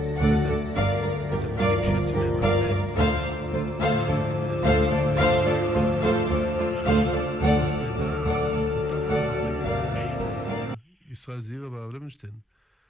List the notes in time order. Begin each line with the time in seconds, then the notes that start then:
Already playing: D2 F#3 F#4 A4 D5 A6 A#6
0.19 D2 A4 D5 F#5
0.47 D2 A4 D5
0.75 G1 G2 F3 F4 A#4 D5 F5 A#5
1.02 G2 A#4 D5
1.31 G1 G2 G4 A#4
1.57 G2 A#4 D5 F5
1.86 G1 G2 A#4 D5
2.13 G2 G4 A#4
2.41 G1 G2 A#4 D5 F5
2.68 G2 A#4 D5
2.95 D2 F3 F4 A4 C5 F5 A5 D6 E6
3.52 D2 F4 A4 C5
3.80 D2 A4 C5 F5
4.08 D2 A4 D5
4.64 D2 A4 C5 F5
4.91 D2 A4 D5
5.19 D2 A4 C5 F5 F6
5.46 D2 A4 D5
5.74 D2 F4 A4 C5
6.01 D2 A4 C5 F5
6.30 D2 A4 D5
6.58 D2 F4 A4 C5
6.86 D2 A4 C5 F5
7.13 D2 A4 D5
7.41 D2 D3 F#3 F#4 A4 D5 F#5 A5, swell
7.96 D2 F#4 A4
8.25 D2 A4 D5 F#5
8.53 D2 A4 D5
9.08 D2 A4 D5 F#5
9.36 D2 A4 D5
9.63 G1 G2 F3 F4 A#4 D5 F5 A#5
9.77 E6
9.91 G2 A#4 D5
10.19 G1 G2 G4 A#4
10.47 G2 A#4 D5 F5